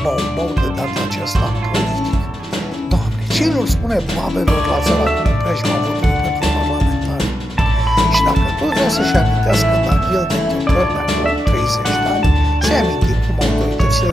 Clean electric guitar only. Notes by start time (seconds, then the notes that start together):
0.58 C5
0.70 A4
0.84 F4
0.96 C5
1.10 A4
1.22 F4
1.35 C5
1.49 A4
1.63 F4
1.76 A4